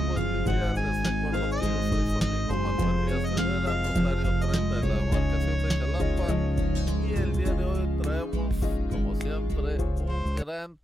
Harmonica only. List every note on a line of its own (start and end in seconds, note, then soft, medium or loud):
0.00 0.19 D#5 loud
0.18 0.46 F5 loud
0.47 0.74 F#5 loud
0.77 1.37 G#5 loud
1.35 1.51 F5 loud
1.52 2.17 D#5 loud
2.22 2.52 D#5 loud
2.50 3.10 C5 loud
3.09 3.27 C#5 medium
3.26 3.37 D#5 medium
3.38 3.65 F5 loud
3.67 4.21 F5 loud
4.24 4.44 F5 medium
4.42 4.84 D#5 medium
4.83 6.87 C#5 loud
10.09 10.40 C5 medium
10.39 10.43 C#5 medium